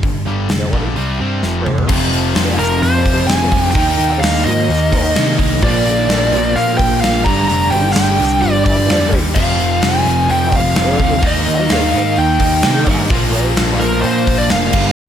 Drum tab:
CC |----------------|x---------------|----------------|----------------|
HH |o---o---o-------|--o-o-o-o-o-o-o-|o-o-o-o-o-o-o-o-|o-o---o-o---o-o-|
SD |----o-------o---|----o-------o---|----o-------o---|----o-------o---|
T2 |--------------o-|----------------|----------------|----------------|
FT |---------------o|----------------|----------------|----------------|
BD |o-----o---------|o---------o---o-|o---------o---o-|o---------o---o-|

CC |----------------|x---------------|----------------|--------------x-|
HH |o-o-o-o-o-o-o-o-|--o-o-o-o-o-o-o-|o-o-o-o-o-o-o-o-|o-o-o-o-o-o-o---|
SD |----o-------o---|----o-------o---|----o-------o---|----o-------o---|
T2 |----------------|----------------|----------------|----------------|
FT |----------------|----------------|----------------|----------------|
BD |----------o---o-|o---------o---o-|o---------o---o-|o---------o---o-|